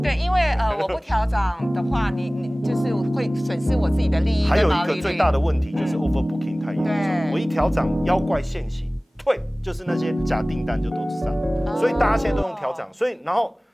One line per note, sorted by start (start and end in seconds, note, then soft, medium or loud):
0.06 0.69 A#1 medium
0.87 0.96 A#1 soft
1.09 1.49 A#1 medium
1.59 2.30 C#3 medium
1.59 2.30 G#3 medium
1.59 2.30 A#3 medium
1.59 2.31 C4 medium
1.59 2.31 F4 medium
1.91 2.08 G#1 medium
2.63 3.65 C#3 medium
2.63 3.65 G#3 medium
2.63 3.65 A#3 medium
2.63 3.66 C4 medium
2.63 2.72 D#4 medium
2.72 3.69 F4 medium
3.66 4.72 C#2 loud
3.66 5.34 E3 medium
3.66 5.34 G#3 medium
3.66 5.35 B3 medium
3.66 5.35 C#4 medium
3.66 5.35 D#4 medium
5.01 5.10 C#2 soft
5.23 5.63 C#2 medium
5.73 6.44 E3 medium
5.73 6.44 G#3 medium
5.73 6.44 B3 medium
5.73 6.45 C#4 medium
5.73 6.45 D#4 medium
6.05 6.22 B1 medium
6.76 7.47 E3 medium
6.76 7.47 G#3 medium
6.76 7.48 B3 medium
6.76 7.48 C#4 medium
6.76 7.48 D#4 medium
7.60 7.77 G#1 medium
7.80 8.22 D#1 medium
7.80 8.32 E3 medium
7.80 8.33 G#3 medium
7.80 8.33 B3 medium
7.80 8.33 C#4 medium
7.80 8.34 D#4 medium
8.33 8.97 E1 loud
9.15 9.24 D1 medium
9.37 9.77 D1 medium
9.86 10.57 E3 medium
9.86 10.58 G3 medium
9.86 10.58 B3 medium
9.86 10.58 D4 medium
9.86 10.59 F#4 medium
10.19 10.35 E1 medium
10.40 10.64 D1 medium
10.70 10.87 G1 medium
10.92 11.21 A4 soft
10.92 11.20 F#5 medium
11.22 11.39 F#1 medium
11.22 11.43 F#4 medium
11.22 11.42 D5 medium
11.43 11.67 F#1 loud
11.43 11.72 E4 medium
11.43 11.72 C#5 medium
11.73 11.94 D4 medium
11.73 11.94 B4 medium
11.95 12.19 G1 medium
11.95 12.24 C#4 medium
11.95 12.24 A4 medium
12.25 12.42 G1 medium
12.25 12.43 D4 soft
12.25 12.43 B4 medium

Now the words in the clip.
对，因为呃， 我不调涨的话，你你就是会损失我自己的利益。还有一个最大的问题就是 overbooking 太严重，我一调涨，妖怪现形，退，就是那些假订单就都散了。所以大家现在都用调涨，所以然后。